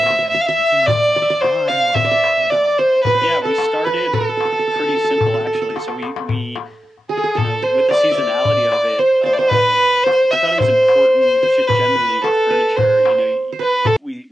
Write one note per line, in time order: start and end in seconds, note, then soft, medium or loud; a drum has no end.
0.00 0.33 C5 medium
0.00 0.29 E5 loud
0.00 0.10 E5 medium
0.06 darbuka tek medium
0.10 0.18 E5 medium
0.19 0.34 E5 medium
0.30 0.42 E5 medium
0.34 0.48 E5 medium
0.34 darbuka ka soft
0.41 0.48 F5 medium
0.47 0.88 E5 loud
0.47 1.21 E5 medium
0.61 darbuka ka soft
0.86 1.42 D5 loud
0.86 1.16 D5 medium
0.86 darbuka dum medium
1.16 1.30 D5 medium
1.22 1.76 E5 medium
1.28 2.04 D5 medium
1.28 darbuka ka soft
1.41 1.70 C5 medium
1.41 2.50 C5 medium
1.41 darbuka tek medium
1.56 darbuka ka soft
1.68 1.96 F5 medium
1.68 2.02 F5 medium
1.68 darbuka ka soft
1.82 darbuka ka soft
1.95 2.51 E5 medium
1.95 2.11 E5 medium
1.95 darbuka dum medium
2.05 2.51 D5 medium
2.12 3.03 E5 medium
2.24 darbuka tek medium
2.50 2.80 D5 medium
2.50 3.50 D5 medium
2.50 darbuka ka soft
2.78 3.03 C5 medium
2.78 3.13 C5 medium
2.78 darbuka ka soft
3.04 3.42 B4 medium
3.04 3.21 B4 medium
3.04 darbuka dum medium
3.15 3.27 C5 medium
3.21 3.86 B4 medium
3.44 3.86 A4 medium
3.44 4.13 A4 medium
3.44 darbuka ka soft
3.58 darbuka tek medium
3.73 darbuka ka soft
3.84 4.15 B4 medium
3.84 4.96 B4 medium
3.84 darbuka ka soft
3.99 darbuka ka soft
4.13 6.02 A4 medium
4.13 4.20 A4 medium
4.13 darbuka dum medium
4.21 4.29 A4 medium
4.29 4.37 A4 soft
4.37 4.45 A4 soft
4.37 darbuka tek medium
4.45 4.52 A4 soft
4.52 4.59 A4 soft
4.52 darbuka ka soft
4.59 4.67 A4 soft
4.67 4.75 A4 soft
4.75 4.83 A4 soft
4.80 4.88 A4 soft
4.80 darbuka ka soft
4.89 4.96 A4 soft
4.93 5.04 A4 soft
4.93 darbuka ka soft
5.04 5.11 A4 soft
5.11 5.17 A4 soft
5.17 5.26 A4 soft
5.17 darbuka dum medium
5.26 5.33 A4 soft
5.34 5.40 A4 soft
5.41 5.46 A4 soft
5.47 5.54 A4 soft
5.47 darbuka ka soft
5.55 5.61 A4 soft
5.62 5.69 A4 medium
5.62 darbuka ka soft
5.70 5.76 A4 soft
5.76 6.94 A4 soft
5.76 darbuka tek medium
5.88 darbuka ka medium
6.03 darbuka tek medium
6.16 darbuka ka medium
6.29 darbuka dum medium
6.43 darbuka ka soft
6.56 darbuka tek medium
6.70 darbuka ka soft
6.83 darbuka ka soft
6.98 darbuka ka soft
7.09 7.23 G#4 medium
7.09 7.39 G#4 medium
7.09 darbuka ka soft
7.17 7.30 A4 soft
7.24 7.41 G#4 medium
7.35 8.52 A4 medium
7.35 7.65 A4 medium
7.35 darbuka dum medium
7.63 8.68 C5 medium
7.63 7.90 C5 medium
7.79 darbuka ka soft
7.91 8.16 D5 medium
7.91 8.18 D5 medium
7.91 darbuka tek medium
8.06 darbuka ka soft
8.11 9.03 E5 medium
8.17 9.01 D5 medium
8.17 9.17 D5 medium
8.17 darbuka ka soft
8.45 darbuka dum medium
8.59 darbuka ka soft
8.72 darbuka tek medium
8.84 darbuka ka soft
8.98 9.26 C5 medium
8.98 9.24 C5 medium
8.98 darbuka ka soft
9.11 darbuka ka soft
9.23 9.35 C5 medium
9.23 9.38 C5 medium
9.23 10.22 D5 medium
9.23 darbuka ka soft
9.33 9.39 D5 medium
9.37 9.51 C5 medium
9.37 9.58 C5 medium
9.50 10.05 B4 loud
9.50 10.12 B4 medium
9.50 darbuka dum medium
9.80 darbuka ka soft
9.94 darbuka ka soft
10.03 10.32 C5 loud
10.03 10.62 C5 medium
10.07 darbuka tek medium
10.20 darbuka ka soft
10.31 10.60 E5 medium
10.31 11.25 E5 medium
10.31 darbuka ka soft
10.59 11.68 C5 loud
10.59 11.42 C5 medium
10.59 darbuka dum medium
10.88 darbuka tek medium
11.03 darbuka ka soft
11.16 darbuka ka soft
11.29 darbuka ka soft
11.43 11.74 C5 medium
11.43 darbuka ka soft
11.67 12.23 B4 loud
11.67 11.95 B4 medium
11.67 darbuka dum medium
11.95 12.50 B4 medium
11.95 darbuka ka soft
12.10 darbuka ka soft
12.22 12.78 A4 medium
12.22 13.41 A4 medium
12.22 darbuka tek medium
12.38 darbuka ka soft
12.50 12.83 B4 medium
12.50 darbuka ka soft
12.76 13.30 C5 medium
12.76 13.52 C5 medium
12.76 darbuka dum medium
12.93 darbuka ka soft
13.05 darbuka tek medium
13.19 darbuka ka soft
13.32 darbuka ka soft
13.53 13.65 C5 soft
13.59 13.97 B4 medium
13.59 13.89 B4 medium
13.59 darbuka ka soft
13.85 13.97 A4 medium
13.85 darbuka dum medium